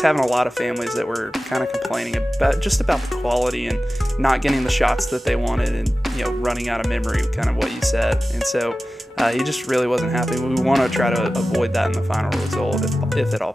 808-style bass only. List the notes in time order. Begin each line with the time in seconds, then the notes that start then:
2.13 F#1
2.43 F#1
2.63 G#1
2.72 F#1
3.70 E1
4.00 E1
4.68 E1
5.27 F#1
5.57 F#1
5.86 F#1
6.84 A1
7.04 C#2
7.14 A1
7.34 E3
7.43 A1
7.82 A1
8.02 C#2
8.12 A1